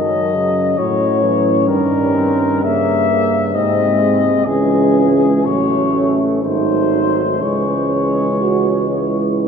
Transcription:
Already playing: tuba F#2, euphonium D#3, trombone section F#3, french horn section C#4, cornet D#5
0.35 euphonium C#3
0.78 tuba A2, euphonium F#3, trombone section F#3, french horn section C#4, cornet C#5
1.23 euphonium E3
1.68 tuba G2, euphonium D#3, trombone section G3, cornet A#4
2.15 trombone section C4
2.64 euphonium C#3, trombone section A#3, french horn section A#3, cornet E5
3.10 euphonium C#3
3.55 tuba G#2, euphonium C3, trombone section G#3, french horn section C4, cornet D#5
4.46 tuba C#2, euphonium E3, trombone section G#3, french horn section C#4, cornet G#4
5.45 tuba A1, euphonium F#3, trombone section A3, french horn section C#4, cornet C#5
6.42 tuba G#1, euphonium F#3, trombone section A3, french horn section D#4, cornet C5
7.40 tuba C#2, euphonium E3, trombone section G#3, french horn section C#4, cornet C#5
8.41 french horn section F#4
8.92 french horn section E4
9.44 french horn section D#4

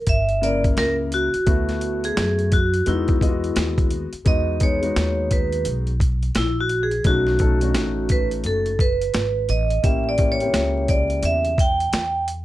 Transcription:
Already playing: vibraphone A#4
0.07 upright bass G1, vibraphone E5, kick, closed hi-hat
0.29 closed hi-hat
0.41 grand piano C#3 A#3 E4 A#4, vibraphone D5, closed hi-hat
0.64 kick, closed hi-hat
0.77 upright bass C#2, vibraphone A#4, snare, closed hi-hat
1.12 vibraphone F#4, closed hi-hat
1.34 muted upright bass stroke, closed hi-hat
1.46 upright bass D2, grand piano A3 B3 E4 F#4, kick, closed hi-hat
1.69 snare, closed hi-hat
1.81 closed hi-hat
2.04 vibraphone G#4, closed hi-hat
2.17 upright bass F#2, snare, closed hi-hat
2.39 closed hi-hat
2.52 vibraphone F#4, kick, closed hi-hat
2.74 closed hi-hat
2.86 upright bass E2, grand piano G#3 B3 D#4 F#4, vibraphone E4, closed hi-hat
3.08 kick, closed hi-hat
3.20 grand piano G#3 B3 F4 D#5, kick, closed hi-hat
3.29 grand piano F#4
3.44 closed hi-hat
3.56 upright bass D#2, snare, closed hi-hat
3.78 kick, closed hi-hat
3.91 closed hi-hat
4.13 muted upright bass stroke, closed hi-hat
4.25 upright bass E2, grand piano G#3 B3 D#4 F#4, vibraphone D#5, kick, closed hi-hat
4.60 grand piano G#3 B3 D#4 G#4, vibraphone C#5, kick, closed hi-hat
4.81 grand piano G#3 B3 D#4 F#4, closed hi-hat
4.96 upright bass D#2, snare, closed hi-hat
5.31 vibraphone B4, kick, closed hi-hat
5.52 closed hi-hat
5.65 upright bass B1, closed hi-hat
5.87 closed hi-hat
6.00 kick, closed hi-hat
6.23 closed hi-hat
6.35 upright bass A#1, vibraphone E4, snare, closed hi-hat
6.60 vibraphone F#4
6.69 closed hi-hat
6.83 vibraphone G#4
6.91 closed hi-hat
7.04 upright bass B1, grand piano A3 C#4 D#4 F#4, vibraphone F#4, kick, closed hi-hat
7.27 snare
7.39 grand piano A3 C#4 D#4 A4, kick, closed hi-hat
7.61 grand piano A3 C#4 D4 F#4, closed hi-hat
7.69 grand piano D#4
7.75 upright bass A1, snare, closed hi-hat
8.09 vibraphone B4, kick, closed hi-hat
8.31 closed hi-hat
8.44 upright bass F#1, vibraphone A4, closed hi-hat
8.66 closed hi-hat
8.79 vibraphone B4, kick, closed hi-hat
9.01 closed hi-hat
9.14 upright bass G#1, snare, closed hi-hat
9.49 upright bass A1, vibraphone D#5, closed hi-hat
9.70 closed hi-hat
9.83 upright bass A1, grand piano A#3 C#4 E4 G4, vibraphone E5, kick, closed hi-hat
10.09 vibraphone D5
10.17 grand piano A#3 C#4 E4 G4, kick, closed hi-hat
10.32 vibraphone C#5
10.39 grand piano A#3 C4 E4 G4, closed hi-hat
10.46 grand piano C#3
10.53 upright bass C#2, snare, closed hi-hat
10.88 vibraphone D5, kick, closed hi-hat
11.10 closed hi-hat
11.23 upright bass E2, vibraphone E5, closed hi-hat
11.45 closed hi-hat
11.58 vibraphone G5, kick, closed hi-hat
11.80 closed hi-hat
11.93 upright bass E2, snare, closed hi-hat
12.28 closed hi-hat

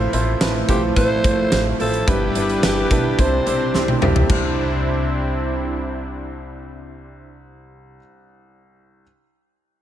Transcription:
Already playing: grand piano A2 A3 C4 E4 F4 C5, analog synth pad F3 A3 E4
0.13 upright bass A1, grand piano A3 C4 E4 F4 C5, closed hi-hat
0.41 upright bass A1, grand piano A3 C4 E4 F4 B4, snare, closed hi-hat, tambourine
0.68 upright bass B1, grand piano A3 C4 E4 F4 C5, alto saxophone G4, kick, closed hi-hat
0.96 upright bass A1, grand piano A3 C4 E4 F4 C5, alto saxophone C5, kick, closed hi-hat
1.24 upright bass G1, grand piano A3 C4 E4 F4 C5, kick, closed hi-hat
1.52 upright bass A1, grand piano A3 C4 E4 F4 C5, alto saxophone C5, snare, closed hi-hat, tambourine
1.80 upright bass A1, grand piano A3 C4 E4 F4 C5, alto saxophone A4, open hi-hat
1.94 closed hi-hat
2.07 upright bass G1, grand piano G2 G3 B3 D4 E4 B4, analog synth pad G3 D4 B4, alto saxophone G4, kick, closed hi-hat
2.35 upright bass G1, grand piano G3 B3 D4 E4 B4, closed hi-hat
2.49 closed hi-hat
2.63 upright bass G1, grand piano G3 B3 D4 E4 B4, alto saxophone G4, snare, closed hi-hat, tambourine
2.91 upright bass B1, grand piano G3 B3 D4 E4 B4, kick, closed hi-hat
3.18 upright bass C2, grand piano C3 G3 C4 D4 E4 C5, analog synth pad C3 C4, alto saxophone C5, kick, closed hi-hat
3.46 upright bass B1, grand piano G3 C4 D4 E4 C5, closed hi-hat
3.74 upright bass C2, grand piano G3 C4 D4 E4 C5, snare
3.88 high tom
4.01 upright bass C2, grand piano G3 C4 D4 E4 G4, mid tom
4.16 floor tom
4.27 upright bass C2, grand piano C2 G3 D4 E4, analog synth pad C3 C4 D4 E4, kick, china
4.32 grand piano C5

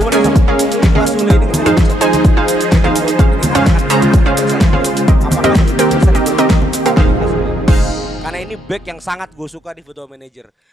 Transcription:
Already playing: supersaw synth G#3 A#3 C#4
0.01 closed hi-hat, shaker
0.12 synth pluck C#4 G#4 A#4 G#5, open hi-hat, shaker
0.24 closed hi-hat, high conga, shaker
0.36 kick, closed hi-hat, shaker
0.48 synth pluck C#4 G#4 A#4 F5
0.59 open hi-hat, shaker
0.72 closed hi-hat, shaker
0.83 kick, snare, closed hi-hat, shaker
0.95 synth pluck C#4 G#4 A#4 F5, high conga
1.06 open hi-hat, shaker
1.19 closed hi-hat, shaker
1.30 supersaw synth F3 D#4 G#4 C5, synth pluck D#4 G#4 C5 F5, kick, closed hi-hat, shaker
1.53 open hi-hat, high conga, shaker
1.66 synth pluck D#4 G#4 C5 F5, closed hi-hat, low conga, shaker
1.77 kick, snare, closed hi-hat, shaker
1.90 closed hi-hat, shaker
2.01 synth pluck D#4 G#4 C5 G#5, open hi-hat, shaker
2.13 closed hi-hat, high conga, shaker
2.25 kick, open hi-hat, shaker
2.37 synth pluck D#4 G#4 C5 F5
2.48 open hi-hat, shaker
2.61 closed hi-hat, shaker
2.72 kick, snare, closed hi-hat, shaker
2.84 synth pluck D#4 G#4 C5 F5, high conga
2.96 open hi-hat, shaker
3.08 closed hi-hat, shaker
3.19 supersaw synth C#3 G#3 F4, synth pluck C#4 G#4 C5 F5, kick, closed hi-hat, shaker
3.43 open hi-hat, high conga, shaker
3.55 synth pluck C#4 G#4 C5 F5, closed hi-hat, low conga, shaker
3.66 kick, snare, closed hi-hat, shaker
3.79 closed hi-hat, shaker
3.90 synth pluck C#4 G#4 C5 A#5, open hi-hat, shaker
4.02 closed hi-hat, high conga, shaker
4.13 kick, closed hi-hat, shaker
4.26 synth pluck C#4 G#4 C5 F5
4.37 open hi-hat, shaker
4.49 closed hi-hat, shaker
4.61 kick, snare, closed hi-hat, shaker
4.73 synth pluck C#4 G#4 C5 F5, high conga
4.84 open hi-hat, shaker
4.97 closed hi-hat, shaker
5.08 supersaw synth D#3 A#3 C4 G4, synth pluck C4 G4 A#4 D#5, kick, closed hi-hat, shaker
5.21 shaker
5.31 open hi-hat, high conga, shaker
5.44 synth pluck C4 G4 A#4 D#5, closed hi-hat, low conga, shaker
5.55 kick, snare, closed hi-hat, shaker
5.68 closed hi-hat, shaker
5.79 synth pluck C4 G4 A#4 G5, open hi-hat, shaker
5.91 closed hi-hat, high conga, shaker
6.02 kick, open hi-hat, shaker
6.15 synth pluck C4 G4 A#4 D#5, closed hi-hat, shaker
6.26 open hi-hat, shaker
6.38 synth pluck C4 G4 A#4 D#5, closed hi-hat, shaker
6.50 synth pluck C4 G4 A#4 D#5, kick, snare, closed hi-hat, shaker
6.62 high conga
6.73 open hi-hat, shaker
6.86 synth pluck C4 G4 A#4 F5, closed hi-hat, shaker
6.97 sub bass F1, supersaw synth F3 C4 D#4 G#4, synth pluck D#4 G#4 C5 F5, kick, snare, impact
7.68 sub bass F1, synth pluck D#4 G#4 C5 F5, kick, crash

